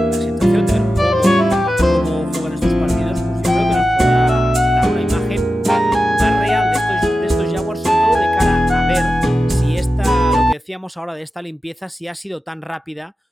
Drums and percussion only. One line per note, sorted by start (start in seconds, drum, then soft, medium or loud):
0.13 closed hi-hat soft
0.13 shaker medium
0.41 kick soft
0.41 cross-stick soft
0.41 closed hi-hat soft
0.41 shaker soft
0.68 kick soft
0.68 closed hi-hat soft
0.68 shaker medium
0.96 closed hi-hat soft
0.96 shaker soft
1.23 closed hi-hat soft
1.23 shaker medium
1.51 kick soft
1.51 cross-stick medium
1.51 closed hi-hat soft
1.51 shaker soft
1.78 kick medium
1.78 closed hi-hat soft
1.78 shaker medium
2.05 closed hi-hat soft
2.05 shaker soft
2.33 cross-stick medium
2.33 closed hi-hat soft
2.33 shaker medium
2.61 kick soft
2.61 closed hi-hat soft
2.61 shaker soft
2.89 kick soft
2.89 closed hi-hat soft
2.89 shaker medium
3.16 closed hi-hat soft
3.16 shaker soft
3.44 cross-stick medium
3.44 closed hi-hat soft
3.44 shaker medium
3.72 kick soft
3.72 closed hi-hat soft
3.72 shaker soft
3.99 kick medium
3.99 cross-stick soft
3.99 closed hi-hat soft
3.99 shaker medium
4.27 closed hi-hat soft
4.27 shaker soft
4.55 closed hi-hat soft
4.55 shaker medium
4.82 kick soft
4.82 cross-stick medium
4.82 closed hi-hat soft
4.82 shaker soft
5.09 kick medium
5.09 closed hi-hat soft
5.09 shaker medium
5.37 closed hi-hat soft
5.37 shaker soft
5.65 closed hi-hat soft
5.65 shaker medium
5.92 kick soft
5.92 cross-stick medium
5.92 closed hi-hat soft
5.92 shaker soft
6.18 kick medium
6.18 closed hi-hat soft
6.18 shaker medium
6.46 closed hi-hat soft
6.46 shaker soft
6.74 cross-stick medium
6.74 closed hi-hat soft
6.74 shaker medium
7.02 kick soft
7.02 closed hi-hat soft
7.02 shaker soft
7.29 kick medium
7.29 closed hi-hat soft
7.29 shaker medium
7.57 closed hi-hat soft
7.57 shaker soft
7.84 cross-stick medium
7.84 closed hi-hat soft
7.84 shaker medium
8.12 kick soft
8.12 closed hi-hat soft
8.12 shaker soft
8.40 kick medium
8.40 cross-stick medium
8.40 closed hi-hat soft
8.40 shaker medium
8.67 closed hi-hat soft
8.67 shaker soft
8.95 closed hi-hat soft
8.95 shaker medium
9.22 kick soft
9.22 cross-stick medium
9.22 closed hi-hat soft
9.22 shaker soft
9.50 kick soft
9.50 closed hi-hat soft
9.50 shaker medium
9.77 closed hi-hat soft
9.77 shaker soft
10.04 closed hi-hat soft
10.04 shaker medium
10.32 kick soft
10.32 cross-stick medium
10.32 closed hi-hat soft
10.32 shaker soft